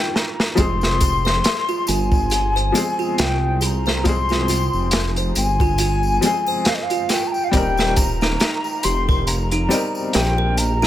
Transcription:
Already playing: felt piano D#3 G3 F4 D5, flute G5
0.15 flute A#5, snare
0.40 snare
0.55 detuned saw bass F1, felt piano F3 G#3 C4, music box F4, flute C6, kick, closed hi-hat, tambourine
0.60 felt piano G#4
0.81 snare, tambourine
1.00 music box G#4, kick, closed hi-hat, tambourine
1.25 music box C5, snare, tambourine
1.44 snare, closed hi-hat, tambourine
1.69 music box F4, tambourine
1.87 detuned saw bass G1, music box F4, flute G#5, closed hi-hat, tambourine
2.11 kick, tambourine
2.30 music box G#4, closed hi-hat, tambourine
2.56 music box C5, closed hi-hat
2.72 felt piano F3 G#3 C4, closed hi-hat, tambourine, triangle
2.78 felt piano G#4
2.99 music box F4, tambourine
3.18 detuned saw bass C2, music box F4, flute G5, snare, closed hi-hat, tambourine
3.61 music box G#4, flute C6, closed hi-hat, tambourine
3.65 flute A#5
3.86 music box C5, snare, tambourine
4.04 felt piano F3 G#3 C4, flute C6, kick, closed hi-hat, tambourine
4.09 felt piano G#4
4.29 music box F4, snare, tambourine
4.48 music box F4, closed hi-hat, tambourine
4.73 detuned saw bass F1, tambourine
4.91 music box G#4, snare, closed hi-hat, tambourine
5.16 music box C5, closed hi-hat, tambourine
5.35 detuned saw bass G1, flute G#5, closed hi-hat, tambourine
5.60 music box F4, kick, tambourine
5.78 music box F4, closed hi-hat, tambourine, triangle
6.03 tambourine
6.21 felt piano F3 G#3 C4, music box G#4, closed hi-hat, tambourine
6.26 felt piano G#4
6.46 music box C5, tambourine, triangle
6.65 flute F5, snare, closed hi-hat, tambourine
6.74 flute D#5
6.82 flute F5
6.90 music box F4, closed hi-hat, tambourine
7.09 music box F4, flute G5, snare, closed hi-hat, tambourine
7.27 flute A#5
7.31 flute G5, tambourine
7.44 flute F5
7.48 felt piano G3, flute G5
7.53 detuned saw bass D#1, felt piano C4 D#4, music box G4, kick, closed hi-hat, tambourine
7.57 felt piano A#4
7.77 music box A#4, snare, tambourine
7.96 flute A#5, kick, closed hi-hat, tambourine
8.21 music box D#4, snare, tambourine
8.40 music box D#4, snare, closed hi-hat, tambourine
8.64 tambourine
8.83 detuned saw bass F1, music box G4, flute C6, closed hi-hat, tambourine
9.09 music box A#4, kick, tambourine
9.27 flute A#5, closed hi-hat, tambourine
9.51 music box D#4, closed hi-hat
9.69 felt piano G3 C4 D#4, music box D#4, closed hi-hat, tambourine, triangle
9.74 felt piano A#4
9.95 tambourine
10.13 detuned saw bass A#1, music box G4, flute G5, snare, closed hi-hat, tambourine
10.38 music box A#4
10.57 flute A#5, closed hi-hat, tambourine
10.82 music box D#4, snare, tambourine

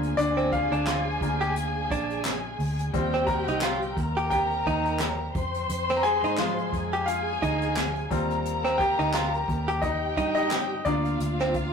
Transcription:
Already playing: fingered electric bass D2, grand piano A#3 C4 D4 F4 C5, violin section G#4 G#5
0.03 closed hi-hat
0.17 fingered electric bass D2, grand piano D4 D5, closed hi-hat
0.37 clean electric guitar C4, closed hi-hat
0.52 grand piano F4 F5, kick, closed hi-hat
0.71 fingered electric bass D2, clean electric guitar D4, closed hi-hat
0.87 clean electric guitar F4, snare, clap, closed hi-hat
1.21 fingered electric bass D2, grand piano A#3 D4 F4, kick, closed hi-hat
1.41 clean electric guitar G4, closed hi-hat
1.56 closed hi-hat
1.90 fingered electric bass A#1, clean electric guitar D4, kick, closed hi-hat
2.10 closed hi-hat
2.25 snare, clap, closed hi-hat
2.59 fingered electric bass D2, open hi-hat
2.79 closed hi-hat
2.93 fingered electric bass D#2, grand piano G3 C4 F4, violin section G4 G5, kick, closed hi-hat
3.13 clean electric guitar C4, snare
3.27 grand piano A#4 A#5, kick, closed hi-hat
3.47 fingered electric bass C2, clean electric guitar D#4, closed hi-hat
3.61 clean electric guitar F4, snare, clap, closed hi-hat
3.82 closed hi-hat
3.97 fingered electric bass D#2, violin section A#4 A#5, kick, closed hi-hat
4.16 clean electric guitar G4, closed hi-hat
4.30 grand piano G4 G5, kick, closed hi-hat
4.50 closed hi-hat
4.66 fingered electric bass D#2, clean electric guitar D#4, kick, closed hi-hat
4.85 closed hi-hat
5.00 snare, clap, closed hi-hat
5.35 fingered electric bass F2, violin section C5 C6, kick, closed hi-hat
5.54 closed hi-hat
5.69 fingered electric bass F2, closed hi-hat
5.89 clean electric guitar C4, snare, closed hi-hat
5.97 grand piano A#5
6.03 grand piano G#4 G#5, closed hi-hat
6.23 fingered electric bass G#2, clean electric guitar D#4, closed hi-hat
6.37 grand piano F3 G#3 F4, clean electric guitar F4, snare, clap, closed hi-hat
6.58 closed hi-hat
6.73 fingered electric bass F2, violin section G#4 G#5, kick, closed hi-hat
6.92 clean electric guitar G4, closed hi-hat
7.06 grand piano F4 F5, closed hi-hat
7.42 fingered electric bass D2, clean electric guitar D#4, kick, closed hi-hat
7.61 closed hi-hat
7.76 snare, clap, closed hi-hat
7.96 closed hi-hat
8.10 fingered electric bass D#2, grand piano G3 C4 F4, violin section A#4 A#5, kick, closed hi-hat
8.30 closed hi-hat
8.45 closed hi-hat
8.65 clean electric guitar C4, snare, closed hi-hat
8.78 grand piano G4 G5, kick, closed hi-hat
8.99 fingered electric bass D2, clean electric guitar D#4, closed hi-hat
9.14 clean electric guitar F4, snare, clap, closed hi-hat
9.34 closed hi-hat
9.48 fingered electric bass D#2, kick, closed hi-hat
9.68 clean electric guitar G4, closed hi-hat
9.82 grand piano D#4 D#5, violin section G4 G5, kick, closed hi-hat
10.17 fingered electric bass G2, clean electric guitar D#4, kick, closed hi-hat
10.35 grand piano D#4 D#5, closed hi-hat
10.51 snare, clap, closed hi-hat
10.85 fingered electric bass D2, grand piano A#3 D4 F4 D5, violin section F4 F5, kick, closed hi-hat
11.05 closed hi-hat
11.20 fingered electric bass D2, closed hi-hat
11.39 clean electric guitar C4, snare, closed hi-hat
11.54 kick, closed hi-hat

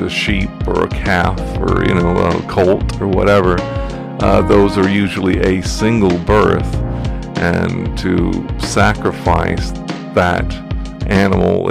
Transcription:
Already playing: tine electric piano D#3 F3 G#3 C4, string section F3 F4 G#4 D#5
0.12 closed hi-hat
0.28 upright bass F1, kick
0.41 closed hi-hat
0.60 kick
0.75 closed hi-hat
0.90 upright bass C2, kick, closed hi-hat
1.05 finger snap, snare, closed hi-hat
1.23 kick, closed hi-hat
1.35 upright bass A1, tine electric piano D#3 F3 G#3, closed hi-hat
1.40 tine electric piano C4
1.55 kick
1.67 upright bass A#1, tine electric piano C#3 F3 G#3, string section A#3 F4 G#4 A#4, tenor saxophone F4, kick, closed hi-hat
1.71 tine electric piano A#3
1.78 tine electric piano C4
2.00 kick, closed hi-hat
2.18 closed hi-hat
2.31 finger snap, snare, closed hi-hat
2.64 closed hi-hat
2.81 upright bass A#1, kick
2.93 closed hi-hat
3.13 kick
3.28 closed hi-hat
3.44 upright bass A#1, kick
3.58 tenor saxophone C#4, finger snap, snare, closed hi-hat
3.76 kick
3.88 tine electric piano C#3 F3 G#3, closed hi-hat
3.93 tine electric piano C4
4.19 upright bass F1, tine electric piano D#3 F3 G#3, string section F3 D#5, tenor saxophone D#4, kick, closed hi-hat
4.23 tine electric piano C4
4.52 kick, closed hi-hat
4.70 closed hi-hat
4.83 finger snap, snare, closed hi-hat
5.17 closed hi-hat
5.33 upright bass F1, kick
5.46 closed hi-hat
5.66 kick
5.79 tenor saxophone D#4, closed hi-hat
5.97 upright bass C2
6.10 finger snap, snare, closed hi-hat
6.28 kick
6.41 upright bass A1, tine electric piano D#3 F3 G#3, closed hi-hat
6.45 tine electric piano C4
6.60 kick
6.72 upright bass A#1, tine electric piano C#3 F3 G#3, string section A#3 F4 G#4 A#4, kick, closed hi-hat
6.76 tine electric piano A#3
6.83 tine electric piano C4
7.05 kick, closed hi-hat
7.23 closed hi-hat
7.36 finger snap, snare, closed hi-hat
7.69 closed hi-hat
7.86 upright bass A#1, kick
7.99 closed hi-hat
8.18 kick
8.33 closed hi-hat
8.49 upright bass A#1, kick
8.63 finger snap, snare, closed hi-hat
8.81 kick
8.93 tine electric piano C#3 F3 G#3, closed hi-hat
8.98 tine electric piano C4
9.24 upright bass F1, tine electric piano D#3 F3 G#3, string section F3 D#5, kick, closed hi-hat
9.29 tine electric piano C4
9.57 kick, closed hi-hat
9.75 closed hi-hat
9.88 finger snap, snare, closed hi-hat
10.22 closed hi-hat
10.38 upright bass F1, kick
10.51 closed hi-hat
10.71 kick
10.85 closed hi-hat
11.01 upright bass C2, kick, closed hi-hat
11.15 finger snap, snare, closed hi-hat
11.33 kick, closed hi-hat

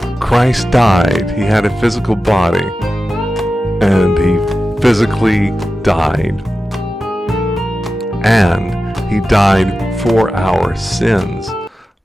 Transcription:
Already playing: nylon-string guitar A#2 G3 F4, synth keys G3 D4 F4 A#4
0.01 fingered electric bass A#1, nylon-string guitar C4, clean electric guitar G4, cajon slap, clap
0.16 nylon-string guitar D4
0.29 fingered electric bass G1, nylon-string guitar F4, clean electric guitar F4, cajon bass
0.55 fingered electric bass A#1, nylon-string guitar A#2, synth keys G3 D4 F4, clean electric guitar F4, cajon slap
0.60 synth keys A#4
0.85 fingered electric bass A#1, nylon-string guitar D4, clean electric guitar D4, cajon bass
1.13 nylon-string guitar G3, cajon slap, clap
1.41 fingered electric bass G1, nylon-string guitar D4, clean electric guitar F4, cajon slap
1.69 fingered electric bass G1, nylon-string guitar G3, cajon bass, cajon slap
1.85 cajon slap
1.98 fingered electric bass A#1, nylon-string guitar F4, cajon bass
2.25 nylon-string guitar D4, clean electric guitar G4, cajon slap, clap
2.54 nylon-string guitar F4, clean electric guitar A#4, cajon bass
2.79 fingered electric bass G#1, synth keys G#3 D#4 G5, clean electric guitar C5, cajon bass
2.83 nylon-string guitar G#2, synth keys C5
3.09 nylon-string guitar C4, clean electric guitar A#4, cajon bass
3.37 nylon-string guitar G3, cajon slap, clap
3.65 fingered electric bass G#1, nylon-string guitar C4, cajon slap
3.93 fingered electric bass G1, clean electric guitar G#4, cajon slap
4.09 cajon slap
4.22 fingered electric bass G#1, nylon-string guitar D#4, cajon bass
4.48 fingered electric bass G#1, nylon-string guitar C4, cajon slap, clap
4.77 fingered electric bass G1, nylon-string guitar D#4, cajon bass
5.03 fingered electric bass G#1, nylon-string guitar G#2, synth keys G#3 D#4 G4, clean electric guitar G4, cajon slap
5.08 synth keys A#4
5.33 fingered electric bass G#1, nylon-string guitar C4, cajon bass
5.60 nylon-string guitar G3, cajon slap, clap
5.88 fingered electric bass G1, nylon-string guitar C4, cajon slap
6.03 cajon bass
6.17 fingered electric bass G1, nylon-string guitar G3, cajon bass, cajon slap
6.33 cajon slap
6.45 fingered electric bass A#1, nylon-string guitar D#4, cajon bass
6.72 nylon-string guitar C4, clean electric guitar G4, cajon slap, clap
7.01 nylon-string guitar D#4, clean electric guitar G#4, cajon bass
7.27 fingered electric bass A#1, nylon-string guitar A#2, synth keys G3 D4 F4, clean electric guitar A4, cajon bass
7.31 synth keys A#4
7.56 nylon-string guitar D4, clean electric guitar A#4, cajon bass
7.84 nylon-string guitar G3, cajon slap, clap
8.13 fingered electric bass A#1, nylon-string guitar D4, clean electric guitar G4, cajon slap
8.40 fingered electric bass G1, nylon-string guitar G3, clean electric guitar F4, cajon slap
8.56 cajon slap
8.68 fingered electric bass A#1, nylon-string guitar F4, cajon bass
8.96 fingered electric bass A#1, nylon-string guitar D4, clean electric guitar G4, cajon slap, clap
9.24 fingered electric bass G1, nylon-string guitar F4, clean electric guitar F4, cajon bass
9.49 fingered electric bass A#1, nylon-string guitar A#2, synth keys G3 D4 F4, cajon slap
9.53 clean electric guitar F4, synth keys A#4
9.79 fingered electric bass A#1, nylon-string guitar D4, clean electric guitar D4, cajon bass
10.07 nylon-string guitar G3, cajon slap, clap
10.35 fingered electric bass G1, nylon-string guitar D4, clean electric guitar F4, cajon slap
10.63 fingered electric bass G1, nylon-string guitar G3, cajon bass, cajon slap
10.92 fingered electric bass A#1, nylon-string guitar F4, cajon bass
11.19 nylon-string guitar D4, clean electric guitar G4, cajon slap, clap
11.47 nylon-string guitar F4, clean electric guitar A4, cajon bass

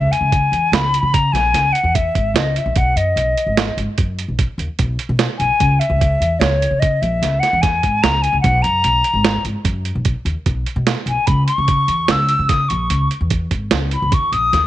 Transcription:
Already playing: flute E5
0.12 flute G#5, closed hi-hat
0.21 upright bass C#2
0.32 kick, closed hi-hat
0.52 upright bass E2, closed hi-hat
0.72 upright bass C#2, flute B5, snare, closed hi-hat
0.94 closed hi-hat
1.03 upright bass C#3
1.14 flute A#5, kick, closed hi-hat
1.32 upright bass A#1, flute G#5, snare, closed hi-hat
1.53 upright bass C#2, snare, closed hi-hat
1.73 flute F#5, closed hi-hat
1.83 upright bass E2
1.95 flute E5, kick, closed hi-hat
2.15 upright bass G#1, kick, closed hi-hat
2.34 upright bass C#2, flute D#5, snare, closed hi-hat
2.56 flute E5, closed hi-hat
2.66 upright bass A#1
2.76 upright bass B1, flute F#5, kick, closed hi-hat
2.96 upright bass F#2, flute D#5, closed hi-hat
3.16 upright bass B1, closed hi-hat
3.38 closed hi-hat
3.47 upright bass G#1
3.57 snare, closed hi-hat
3.77 upright bass G#1, closed hi-hat
3.98 upright bass F#2, kick, closed hi-hat
4.19 closed hi-hat
4.28 upright bass B1
4.39 kick, closed hi-hat
4.58 upright bass D#2, closed hi-hat
4.79 upright bass B1, kick, closed hi-hat
4.99 closed hi-hat
5.09 upright bass B2
5.19 snare, closed hi-hat
5.39 upright bass B1, flute G#5, closed hi-hat
5.60 upright bass C#2, kick, closed hi-hat
5.80 flute E5, closed hi-hat
5.90 upright bass C#2
6.01 kick, closed hi-hat
6.20 upright bass E2, closed hi-hat
6.39 upright bass C#2, flute C#5, snare, closed hi-hat
6.62 closed hi-hat
6.71 upright bass C#3
6.80 flute D#5, kick, closed hi-hat
7.02 upright bass A#1, flute E5, closed hi-hat
7.22 upright bass C#2, snare, closed hi-hat
7.40 flute F#5, snare, closed hi-hat
7.53 upright bass E2
7.62 flute G#5, kick, snare, closed hi-hat
7.83 upright bass G#1, kick, closed hi-hat
8.03 upright bass C#2, flute A#5, snare, closed hi-hat
8.22 flute G#5, closed hi-hat
8.33 upright bass C#2
8.41 upright bass B1, flute F#5, kick, closed hi-hat
8.62 upright bass F#2, flute A#5, closed hi-hat
8.84 upright bass B1, closed hi-hat
9.04 closed hi-hat
9.13 upright bass G#1
9.25 snare, closed hi-hat
9.45 upright bass G#1, closed hi-hat
9.64 upright bass F#2, kick, closed hi-hat
9.85 closed hi-hat
9.95 upright bass B1
10.05 kick, closed hi-hat
10.25 upright bass D#2, closed hi-hat
10.46 upright bass B1, kick, closed hi-hat
10.66 closed hi-hat
10.76 upright bass B2
10.87 snare, closed hi-hat
11.06 upright bass B1, flute G#5, closed hi-hat
11.27 upright bass C#2, flute B5, kick, closed hi-hat
11.47 flute C#6, closed hi-hat
11.58 upright bass C#2
11.68 kick, closed hi-hat
11.88 upright bass E2, closed hi-hat
12.08 upright bass C#2, flute E6, snare, closed hi-hat
12.29 closed hi-hat
12.39 upright bass C#3
12.49 flute D#6, kick, snare, closed hi-hat
12.69 upright bass A#1, flute C#6, closed hi-hat
12.90 upright bass C#2, closed hi-hat
13.11 closed hi-hat
13.21 upright bass E2
13.30 kick, closed hi-hat
13.51 upright bass G#1, kick, closed hi-hat
13.71 upright bass C#2, snare, closed hi-hat
13.91 flute B5, closed hi-hat
14.02 upright bass C#2
14.12 upright bass D#2, flute C#6, kick, closed hi-hat
14.32 upright bass A#1, flute D#6, closed hi-hat
14.53 upright bass D#2, snare, closed hi-hat

